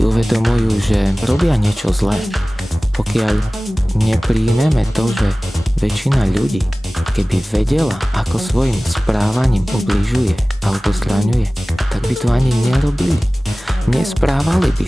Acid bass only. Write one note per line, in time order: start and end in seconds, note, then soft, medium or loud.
0.11 0.24 A2 loud
0.23 0.36 G#2 medium
0.35 0.39 A2 loud
0.46 0.60 A2 loud
0.58 0.68 F#2 medium
0.70 0.80 F#2 medium
0.82 0.92 F#1 loud
0.94 1.03 F#2 loud
1.17 1.24 F#2 medium
1.29 1.36 E2 loud
1.41 1.45 A2 medium
1.64 1.71 G#2 loud
1.88 1.95 F#3 loud
2.00 2.06 A2 loud
2.12 2.25 A3 medium
2.24 2.33 F#3 medium
2.35 2.45 F#2 loud
2.59 2.66 F#2 medium
2.71 2.77 E2 loud
2.83 2.86 A2 medium
3.06 3.13 G#2 loud
3.30 3.36 F#3 loud
3.42 3.48 A2 loud
3.53 3.67 A3 medium
3.65 3.75 F#3 medium
3.77 3.87 F#2 loud
4.01 4.07 F#2 medium
4.13 4.19 E2 loud
4.24 4.28 A2 medium
4.48 4.54 G#2 loud
4.71 4.78 F#3 loud
4.84 4.90 A2 loud
4.95 5.09 A3 medium
5.07 5.17 F#3 medium
5.19 5.29 F#2 loud
5.42 5.49 F#2 medium
5.54 5.61 E2 loud
5.66 5.70 A2 medium
5.90 5.96 G#2 loud
6.13 6.20 F#3 loud
6.25 6.32 A2 loud
6.37 6.50 A3 medium
6.49 6.58 F#3 medium
6.60 6.70 F#2 loud
6.84 6.91 F#2 medium
6.96 7.02 E2 loud
7.08 7.12 A2 medium
7.31 7.38 G#2 loud
7.55 7.62 F#3 loud
7.67 7.73 A2 loud
7.79 7.92 C#3 medium
7.91 7.94 F#2 medium
8.02 8.06 F#2 medium
8.26 8.32 E2 loud
8.38 8.47 F#3 medium
8.49 8.59 F#2 loud
8.73 8.80 F#2 medium
8.85 8.91 E2 loud
8.97 9.01 A2 medium
9.20 9.27 G#2 loud
9.44 9.57 F#3 loud
9.56 9.66 F#2 medium
9.68 9.81 A3 medium
9.80 9.89 F#3 medium
9.91 10.01 F#2 loud
10.15 10.21 F#2 medium
10.27 10.33 E2 loud
10.38 10.42 A2 medium
10.62 10.69 G#2 loud
10.86 10.99 F#3 loud
10.98 11.07 F#2 medium
11.09 11.23 A3 medium
11.21 11.31 F#3 medium
11.33 11.43 F#2 medium
11.57 11.63 F#2 medium
11.69 11.75 E2 loud
11.80 11.84 A2 medium
12.04 12.10 G#2 loud
12.27 12.41 F#3 loud
12.39 12.49 F#2 medium
12.51 12.65 A3 medium
12.63 12.73 F#3 medium
12.75 12.85 F#2 loud
12.98 13.05 F#2 medium
13.10 13.17 E2 loud
13.22 13.26 A2 medium
13.46 13.52 G#2 loud
13.69 13.83 F#3 loud
13.81 13.91 F#2 medium
13.93 14.06 A3 medium
14.05 14.14 F#3 medium
14.16 14.26 F#2 loud
14.40 14.47 F#2 medium
14.52 14.58 E2 loud
14.64 14.68 A2 medium